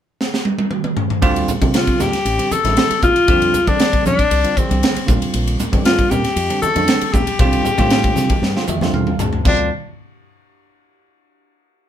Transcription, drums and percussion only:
0.21 snare
0.34 snare
0.45 high tom
0.59 high tom
0.71 mid tom
0.84 mid tom
0.97 floor tom
1.10 floor tom
1.22 kick, ride
1.36 ride
1.48 hi-hat pedal, low conga
1.62 kick, ride, high conga
1.74 snare, ride
1.87 kick, ride
2.00 snare, hi-hat pedal, low conga
2.13 snare, ride
2.26 ride
2.39 ride
2.51 hi-hat pedal, high conga
2.65 snare, ride, high conga
2.77 snare, ride
2.91 ride
3.02 kick, hi-hat pedal, low conga
3.16 ride
3.28 kick, ride
3.42 ride
3.54 hi-hat pedal, low conga
3.67 kick, ride, high conga
3.80 snare, ride
3.93 kick, ride
4.06 hi-hat pedal, low conga
4.19 kick, ride
4.31 ride
4.44 ride
4.57 kick, hi-hat pedal, high conga
4.71 ride, high conga
4.83 snare, ride
4.96 ride
5.08 kick, hi-hat pedal, low conga
5.22 ride
5.34 ride
5.48 ride
5.60 hi-hat pedal, low conga
5.73 kick, ride, high conga
5.85 snare, ride
5.99 kick, ride
6.11 hi-hat pedal, low conga
6.25 snare, ride
6.37 ride
6.50 ride
6.62 hi-hat pedal, high conga
6.76 ride, high conga
6.88 snare, ride
7.01 ride
7.14 kick, hi-hat pedal, low conga
7.27 ride
7.39 kick, ride, low conga
7.53 ride
7.65 hi-hat pedal, low conga
7.78 kick, ride, high conga
7.90 snare, ride
8.04 kick, ride
8.16 snare, hi-hat pedal, high conga
8.30 kick, ride, high conga
8.43 snare
8.57 snare
8.68 hi-hat pedal, mid tom, high conga
8.81 snare, high conga
8.94 mid tom
9.07 mid tom
9.19 floor tom, hi-hat pedal, low conga
9.33 floor tom
9.45 kick, crash, high conga

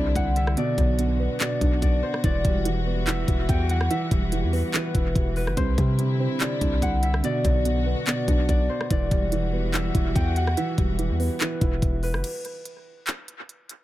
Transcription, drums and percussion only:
0.16 kick, closed hi-hat
0.36 closed hi-hat
0.47 cross-stick
0.57 closed hi-hat
0.78 kick, closed hi-hat
0.99 closed hi-hat
1.40 clap, closed hi-hat
1.61 kick, closed hi-hat
1.82 kick, closed hi-hat
2.14 cross-stick
2.24 kick, closed hi-hat
2.45 kick, closed hi-hat
2.65 closed hi-hat
3.07 clap, closed hi-hat
3.28 kick, closed hi-hat
3.49 kick, closed hi-hat
3.69 closed hi-hat
3.81 cross-stick
3.91 closed hi-hat
4.11 kick, closed hi-hat
4.32 closed hi-hat
4.53 open hi-hat
4.74 clap, closed hi-hat
4.95 kick, closed hi-hat
5.16 kick, closed hi-hat
5.36 open hi-hat
5.47 cross-stick
5.57 kick, closed hi-hat
5.78 kick, closed hi-hat
5.99 closed hi-hat
6.41 clap, closed hi-hat
6.61 kick, closed hi-hat
6.82 kick, closed hi-hat
7.03 closed hi-hat
7.14 cross-stick
7.24 closed hi-hat
7.45 kick, closed hi-hat
7.65 closed hi-hat
8.07 clap, closed hi-hat
8.28 kick, closed hi-hat
8.49 kick, closed hi-hat
8.81 cross-stick
8.91 kick, closed hi-hat
9.11 kick, closed hi-hat
9.32 closed hi-hat
9.74 clap, closed hi-hat
9.95 kick, closed hi-hat
10.16 kick, closed hi-hat
10.36 closed hi-hat
10.47 cross-stick
10.57 closed hi-hat
10.78 kick, closed hi-hat
10.99 closed hi-hat
11.20 open hi-hat
11.41 clap, closed hi-hat
11.61 kick, closed hi-hat
11.82 kick, closed hi-hat
12.03 open hi-hat
12.14 cross-stick
12.24 closed hi-hat, crash
12.45 closed hi-hat
12.65 closed hi-hat
13.07 clap, closed hi-hat
13.28 closed hi-hat
13.49 closed hi-hat
13.69 closed hi-hat

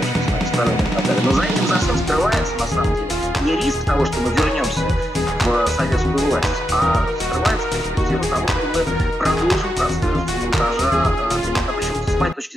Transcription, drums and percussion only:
0.02 snare, open hi-hat, cabasa
0.15 snare, closed hi-hat, high conga, cabasa
0.28 kick, snare, closed hi-hat, cabasa
0.41 snare, closed hi-hat, high conga
0.54 snare, open hi-hat, cabasa
0.66 snare, closed hi-hat, high conga, cabasa
0.79 kick, snare, closed hi-hat, cabasa
0.86 snare
0.92 snare
0.99 snare
1.05 snare, open hi-hat, cabasa
1.11 snare
1.18 snare, closed hi-hat, cabasa
1.24 snare
1.30 kick, snare, closed hi-hat, cabasa
1.37 snare
1.43 snare
1.50 snare
1.56 snare, open hi-hat, cabasa
1.63 snare
1.69 snare, open hi-hat, cabasa
1.75 snare
1.82 kick, closed hi-hat, crash, cabasa
1.95 closed hi-hat, high conga
2.07 open hi-hat, cabasa
2.20 closed hi-hat, cabasa
2.33 kick, clap, closed hi-hat, cabasa
2.46 closed hi-hat
2.59 open hi-hat, cabasa
2.72 closed hi-hat, high conga, cabasa
2.84 kick, closed hi-hat, cabasa
2.97 closed hi-hat
3.10 open hi-hat, cabasa
3.23 closed hi-hat, cabasa
3.36 kick, clap, open hi-hat, cabasa
3.49 closed hi-hat
3.61 open hi-hat, cabasa
3.74 closed hi-hat, cabasa
3.87 kick, closed hi-hat, cabasa
4.00 closed hi-hat, high conga
4.13 open hi-hat, cabasa
4.26 closed hi-hat, cabasa
4.38 kick, clap, closed hi-hat, cabasa
4.51 closed hi-hat
4.64 open hi-hat, cabasa
4.77 closed hi-hat, high conga, cabasa
4.89 kick, closed hi-hat, cabasa
5.02 closed hi-hat
5.15 open hi-hat, high conga, cabasa
5.28 clap, closed hi-hat, cabasa
5.41 kick, clap, closed hi-hat, cabasa
5.54 closed hi-hat
5.67 open hi-hat, cabasa
5.79 open hi-hat, high conga, cabasa
5.92 kick, closed hi-hat, cabasa
6.05 closed hi-hat, high conga
6.18 open hi-hat, cabasa
6.31 closed hi-hat, cabasa
6.43 kick, clap, closed hi-hat, cabasa
6.56 closed hi-hat
6.69 open hi-hat, cabasa
6.82 closed hi-hat, high conga, cabasa
6.95 kick, closed hi-hat, cabasa
7.08 closed hi-hat
7.20 open hi-hat, cabasa
7.33 closed hi-hat, cabasa
7.46 kick, clap, open hi-hat, cabasa
7.59 closed hi-hat
7.72 open hi-hat, cabasa
7.84 closed hi-hat, cabasa
7.97 kick, closed hi-hat, cabasa
8.10 closed hi-hat, high conga
8.23 open hi-hat, cabasa
8.36 closed hi-hat, cabasa
8.49 kick, clap, closed hi-hat, cabasa
8.61 closed hi-hat
8.74 open hi-hat, cabasa
8.87 closed hi-hat, high conga, cabasa
9.00 kick, closed hi-hat, cabasa
9.13 closed hi-hat
9.25 open hi-hat, high conga, cabasa
9.38 clap, closed hi-hat, cabasa
9.51 kick, clap, closed hi-hat, cabasa
9.64 closed hi-hat
9.77 open hi-hat, cabasa
9.89 open hi-hat, high conga, cabasa
10.02 kick, closed hi-hat, cabasa
10.15 closed hi-hat, high conga
10.28 open hi-hat, cabasa
10.41 closed hi-hat, cabasa
10.53 kick, clap, closed hi-hat, cabasa
10.66 closed hi-hat
10.79 open hi-hat, cabasa
10.92 closed hi-hat, high conga, cabasa
11.05 kick, closed hi-hat, cabasa
11.18 closed hi-hat
11.30 open hi-hat, cabasa
11.43 closed hi-hat, cabasa
11.56 kick, clap, open hi-hat, cabasa
11.69 closed hi-hat
11.82 open hi-hat, cabasa
11.95 closed hi-hat, cabasa
12.07 kick, closed hi-hat, cabasa
12.20 closed hi-hat, high conga

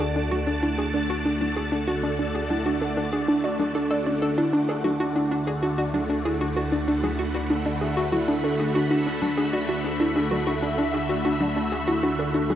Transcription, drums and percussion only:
0.00 shaker
0.31 high conga
0.47 shaker
0.62 shaker
1.09 shaker
1.25 shaker
1.41 high conga
1.72 shaker
1.88 shaker
2.34 shaker
2.50 high conga, shaker
2.97 shaker
3.12 shaker
3.59 high conga, shaker
3.75 shaker
4.22 shaker
4.38 shaker
4.85 high conga, shaker
5.00 shaker
5.47 shaker
5.63 shaker
5.94 high conga
6.09 shaker
6.25 shaker
6.72 shaker
6.88 shaker
7.03 high conga
7.34 shaker
7.50 shaker
7.97 shaker
8.13 high conga, shaker
8.59 shaker
8.75 shaker
9.22 high conga, shaker
9.38 shaker
9.84 shaker
10.00 shaker
10.31 high conga
10.47 shaker
10.63 shaker
11.09 shaker
11.25 shaker
11.41 high conga
11.72 shaker
11.87 shaker
12.34 shaker
12.50 high conga, shaker

